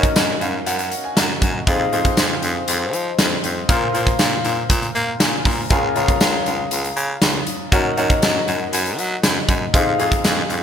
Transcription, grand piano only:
0.00 1.69 C#4 medium
0.00 1.67 D#4 medium
0.00 1.68 F#4 medium
0.00 1.69 A#4 medium
0.00 1.68 D#5 medium
0.00 0.41 F5 medium
0.00 1.04 G#5 medium
0.41 0.65 F5 medium
0.67 1.02 F#5 medium
1.04 1.16 G#5 medium
1.17 1.64 A#5 medium
1.67 1.88 C4 medium
1.67 1.88 D#4 medium
1.67 1.88 F4 medium
1.67 1.88 G#4 medium
1.67 1.89 D#5 medium
1.92 2.76 C4 medium
1.92 2.76 D#4 medium
1.92 2.77 F4 medium
1.92 2.77 G#4 medium
1.92 2.77 C5 loud
3.68 4.41 A#2 medium
3.68 3.90 F4 medium
3.68 3.90 A#4 medium
3.68 3.90 C5 medium
3.93 4.78 F4 medium
3.93 4.78 A#4 medium
3.93 4.78 C5 loud
4.95 5.18 F5 medium
5.20 5.43 G#5 medium
5.45 5.69 A#5 medium
5.70 6.42 C#3 medium
5.70 5.91 F4 medium
5.70 5.91 G#4 medium
5.70 5.92 A#4 medium
5.70 5.92 C#5 medium
5.70 5.92 G#5 medium
5.95 6.79 F4 medium
5.95 6.80 G#4 medium
5.95 6.80 A#4 medium
5.95 6.80 C#5 medium
5.95 6.80 A#5 loud
7.72 7.93 D#4 medium
7.72 7.93 F#4 medium
7.72 7.93 A#4 medium
7.72 7.93 C#5 medium
7.72 7.94 F#5 medium
7.97 8.81 D#4 medium
7.97 8.81 F#4 medium
7.97 8.81 A#4 medium
7.97 8.82 C#5 medium
7.97 8.82 F#5 medium
9.73 9.95 D#4 medium
9.73 9.95 F4 medium
9.73 9.95 G#4 medium
9.73 9.95 C5 medium
9.73 9.95 F5 loud
9.99 10.62 D#4 medium
9.99 10.62 F4 medium
9.99 10.62 G#4 medium
9.99 10.62 C5 medium
9.99 10.62 F5 medium

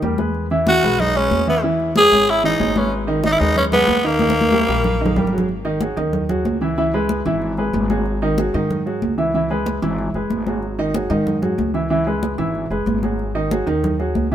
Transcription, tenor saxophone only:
0.68 1.01 F#4 loud
1.00 1.18 D#4 loud
1.16 1.48 C#4 loud
1.49 1.63 B3 medium
1.97 2.31 G#4 loud
2.30 2.45 E4 loud
2.45 2.79 D#4 medium
2.78 2.93 C#4 medium
3.26 3.34 D#4 loud
3.32 3.40 E4 loud
3.39 3.56 D#4 loud
3.57 3.64 C#4 medium
3.73 4.07 B3 loud
4.06 5.33 A#3 loud

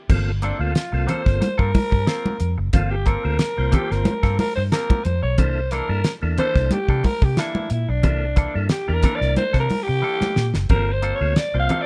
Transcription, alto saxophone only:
0.43 0.61 D4 medium
0.59 1.09 F4 medium
1.08 1.60 C5 loud
1.58 2.58 A#4 loud
2.74 2.92 F4 medium
2.91 3.08 G4 medium
3.06 3.75 A#4 loud
3.73 3.92 G4 medium
3.91 4.39 A#4 medium
4.39 4.55 A#4 loud
4.55 4.63 C5 medium
4.71 5.06 A#4 loud
5.04 5.22 C5 medium
5.22 5.39 C#5 medium
5.38 5.73 C5 medium
5.71 6.11 A#4 medium
6.38 6.74 C5 loud
6.72 7.06 G4 medium
7.05 7.25 A#4 medium
7.23 7.40 G4 medium
7.39 7.71 E4 medium
7.73 7.91 E4 medium
7.89 8.55 D4 medium
8.71 8.95 G4 medium
8.93 9.17 A#4 loud
9.15 9.36 D5 loud
9.37 9.57 C5 loud
9.60 9.84 A#4 loud
9.82 10.48 G4 loud
10.70 10.94 A#4 loud
10.92 11.16 C5 loud
11.15 11.38 C#5 loud
11.37 11.59 D5 medium
11.59 11.83 F5 loud
11.81 11.86 D5 loud

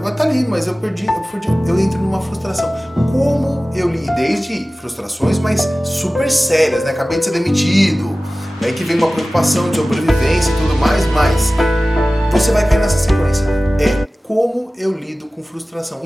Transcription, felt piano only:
0.00 1.12 A2 soft
0.00 1.12 E3 soft
0.00 1.11 C4 soft
0.00 1.13 A4 medium
0.00 1.11 C5 medium
1.08 2.55 A5 medium
1.47 2.56 E2 soft
1.47 2.56 B2 soft
1.47 2.56 A3 soft
2.58 4.14 E5 medium
2.96 3.30 E2 soft
2.96 3.31 B2 soft
2.96 3.31 A3 soft
4.08 5.63 F5 medium
5.22 6.30 F2 soft
5.22 6.31 C3 soft
5.22 6.31 A3 soft
5.59 6.17 D5 medium
6.15 6.71 C5 medium
6.72 7.11 C5 medium
7.10 9.68 B4 medium
7.46 8.55 G2 soft
7.46 8.55 D3 soft
7.46 8.56 B3 soft
9.34 9.68 G2 soft
9.34 9.68 D3 soft
9.34 9.68 B3 soft
10.08 11.18 A2 medium
10.08 10.44 E4 loud
10.08 10.45 A4 loud
10.08 10.45 B4 loud
10.46 10.81 E4 medium
10.46 10.82 A4 medium
10.46 10.83 B4 medium
10.83 11.19 E4 medium
10.83 11.20 A4 medium
10.83 11.20 B4 medium
11.20 11.57 E4 medium
11.20 11.57 A4 medium
11.20 11.58 B4 medium
11.58 11.95 E4 loud
11.58 11.95 A4 loud
11.58 11.95 B4 loud
11.96 12.32 E4 medium
11.96 12.33 A4 medium
11.96 12.33 D5 medium
12.33 12.69 E4 medium
12.33 12.70 A4 medium
12.33 12.70 D5 medium
12.71 13.07 E4 medium
12.71 13.08 A4 medium
12.71 13.08 B4 medium
13.08 14.06 G2 medium
13.08 13.44 D4 loud
13.08 13.45 G4 loud
13.08 13.45 B4 loud
13.46 13.82 D4 medium
13.46 13.83 G4 medium
13.46 13.83 B4 medium
13.84 14.06 D4 medium
13.84 14.06 G4 medium
13.84 14.06 B4 loud

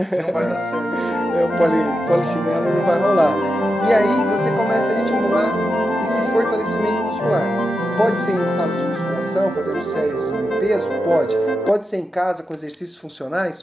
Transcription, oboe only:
0.35 1.52 A#4 soft
1.50 2.09 C5 soft
2.08 2.68 D5 soft
2.66 3.82 C5 soft
3.81 4.38 B4 soft
4.39 6.49 C5 soft
6.66 7.01 C5 soft
7.22 8.39 G4 soft
8.37 8.97 A4 soft
8.96 9.36 G4 soft
9.74 9.81 C5 soft
9.94 10.01 C5 soft
10.33 10.40 C5 soft
10.51 10.58 C5 soft
10.90 10.97 C5 soft
11.10 11.17 C5 soft
11.47 11.54 C5 soft

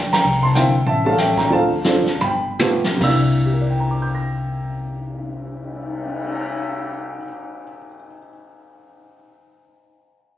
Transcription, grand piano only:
0.00 0.12 D5 medium
0.00 0.13 G5 medium
0.13 0.42 G5 medium
0.13 0.41 A#5 loud
0.43 0.55 A5 medium
0.43 0.56 C6 medium
0.55 0.73 D3 medium
0.55 0.73 A#3 medium
0.55 0.73 C4 medium
0.55 0.73 E4 medium
0.55 0.85 E5 medium
0.55 0.87 G5 medium
0.87 1.06 E5 medium
0.87 1.04 A5 medium
1.05 1.48 G3 medium
1.05 1.48 A#3 medium
1.05 1.49 C#4 medium
1.05 1.49 A4 medium
1.05 1.19 F5 medium
1.05 1.19 A5 medium
1.18 1.38 E5 medium
1.18 1.38 G5 medium
1.38 1.51 G5 medium
1.38 1.51 A#5 medium
1.50 1.69 F3 medium
1.50 1.69 C4 medium
1.50 1.70 D4 medium
1.50 1.70 A4 medium
1.50 2.24 A5 medium
1.55 2.19 F5 medium
1.85 2.05 F3 medium
1.85 2.05 C4 medium
1.85 2.05 D4 medium
1.85 2.06 A4 medium
2.21 2.82 G5 medium
2.21 2.81 B5 medium
2.59 2.82 F3 medium
2.59 2.82 A3 medium
2.59 2.83 B3 medium
2.59 2.83 G4 medium
2.95 7.15 C3 medium
2.99 7.19 A#3 medium
2.99 7.23 D4 medium
3.03 7.27 E4 medium
3.03 7.19 E6 medium
3.46 7.62 G4 soft
3.53 7.69 A#4 soft
3.61 7.77 D5 soft
3.70 7.86 G5 soft
3.80 7.96 A#5 soft
3.91 8.07 D6 soft
4.02 8.18 G6 soft
4.15 8.27 A#6 soft

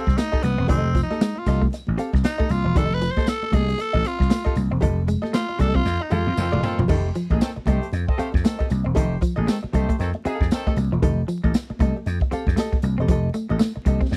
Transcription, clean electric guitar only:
0.18 0.29 A3 medium
0.33 muted clean electric guitar stroke soft
0.58 0.66 C4 medium
0.70 0.81 D#3 medium
0.95 1.07 F3 medium
1.11 muted clean electric guitar stroke soft
1.21 1.33 G#3 medium
1.47 muted clean electric guitar stroke soft
1.61 1.70 A3 medium
1.98 2.10 C4 medium
2.40 2.48 A3 medium
2.50 muted clean electric guitar stroke soft
2.66 2.73 F3 medium
2.76 2.88 D#3 medium
3.02 3.13 F3 medium
3.17 muted clean electric guitar stroke soft
3.53 3.65 A3 medium
4.05 4.17 C4 medium
4.30 4.42 A3 medium
4.46 muted clean electric guitar stroke soft
4.72 4.80 C4 medium
4.82 4.94 F3 medium
5.08 5.20 G#3 medium
5.24 muted clean electric guitar stroke soft
5.33 5.45 A3 medium
5.59 muted clean electric guitar stroke soft
5.74 5.83 C4 medium
6.12 6.23 G#3 medium
6.52 6.60 A3 medium
6.63 muted clean electric guitar stroke soft
6.79 6.87 F3 medium
6.90 7.01 D#3 medium
7.16 7.27 F3 medium
7.31 muted clean electric guitar stroke soft
7.67 7.78 A3 medium
8.18 8.30 C4 medium
8.45 8.56 A3 medium
8.60 muted clean electric guitar stroke soft
8.86 8.94 C4 medium
8.96 9.08 D#3 medium
9.22 9.34 F3 medium
9.38 muted clean electric guitar stroke soft
9.47 9.59 G#3 medium
9.73 muted clean electric guitar stroke soft
9.89 9.97 A3 medium
10.25 10.37 C4 medium
10.67 10.74 A3 medium
10.77 muted clean electric guitar stroke soft
10.92 11.00 F3 medium
11.03 11.14 D#3 medium
11.28 11.40 F3 medium
11.43 muted clean electric guitar stroke soft
11.80 11.92 A3 medium
12.31 12.43 C4 medium
12.56 12.68 A3 medium
12.72 muted clean electric guitar stroke soft
12.98 13.06 C4 medium
13.08 13.20 F3 medium
13.34 13.46 A3 medium
13.49 muted clean electric guitar stroke soft
13.59 13.71 A3 medium
13.85 muted clean electric guitar stroke soft
14.01 14.09 C4 medium

